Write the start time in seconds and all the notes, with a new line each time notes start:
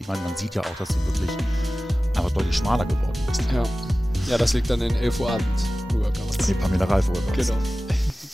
Already playing: G3 C4 A4
0.03 open hi-hat, cabasa
0.15 G3 C4 B4, closed hi-hat, open hi-hat, cabasa
0.28 closed hi-hat, cabasa
0.65 clap
0.90 C#2 E3 D#4 B4, kick, closed hi-hat, crash, cabasa
1.04 cabasa
1.15 C#2, closed hi-hat, open hi-hat, cabasa
1.28 E3 D#4 B4, cabasa
1.39 kick, snare, closed hi-hat, cabasa
1.54 cabasa
1.65 closed hi-hat, open hi-hat, cabasa
1.78 closed hi-hat, cabasa
1.90 kick, closed hi-hat, cabasa
2.03 closed hi-hat, cabasa
2.15 C#2, closed hi-hat, open hi-hat, cabasa
2.28 closed hi-hat, cabasa
2.39 E3 A3 G#4, kick, snare, closed hi-hat, cabasa
2.53 closed hi-hat, cabasa
2.65 F#1, closed hi-hat, open hi-hat, cabasa
2.79 cabasa
2.90 F#1 E3 A3 G#4, kick, closed hi-hat, cabasa
3.04 cabasa
3.15 F#1, closed hi-hat, open hi-hat, cabasa
3.28 E3 A3 F#4, kick, closed hi-hat, cabasa
3.39 kick, snare, closed hi-hat, cabasa
3.54 cabasa
3.65 open hi-hat, cabasa
3.78 closed hi-hat, cabasa
3.90 E1, kick, closed hi-hat, cabasa
4.04 cabasa
4.15 F#2, closed hi-hat, open hi-hat, cabasa
4.28 closed hi-hat, cabasa
4.39 kick, snare, closed hi-hat, cabasa
4.53 closed hi-hat, cabasa
4.65 F#1, closed hi-hat, open hi-hat, cabasa
4.78 A1, cabasa
4.90 G#1 F#3 B3 A#4, kick, closed hi-hat, cabasa
5.04 cabasa
5.15 G#1, closed hi-hat, open hi-hat, cabasa
5.28 F#3 B3 A#4, cabasa
5.39 kick, snare, closed hi-hat, cabasa
5.54 cabasa
5.65 closed hi-hat, open hi-hat, cabasa
5.78 closed hi-hat, cabasa
5.90 kick, closed hi-hat, cabasa
6.03 closed hi-hat, cabasa
6.15 G#1, closed hi-hat, open hi-hat, cabasa
6.28 closed hi-hat, cabasa
6.39 F#3 B3 A#4, kick, snare, closed hi-hat, cabasa
6.53 closed hi-hat, cabasa
6.65 D#2, closed hi-hat, open hi-hat, cabasa
6.79 cabasa
6.90 A1 G3 C4 B4, kick, closed hi-hat, cabasa
7.04 cabasa
7.15 A1, closed hi-hat, open hi-hat, cabasa
7.28 G3 C4 A4, kick, closed hi-hat, cabasa
7.39 kick, snare, closed hi-hat, cabasa
7.54 cabasa
7.65 open hi-hat, cabasa
7.78 closed hi-hat, cabasa
7.90 kick, closed hi-hat, cabasa
8.03 open hi-hat, cabasa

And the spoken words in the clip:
Ich meine, man sieht ja auch, dass du wirklich einfach deutlich schmaler geworden bist. Ja. Ja, das liegt an den 11 Uhr Abend Workouts. An den Pamela Reif Workouts. Genau.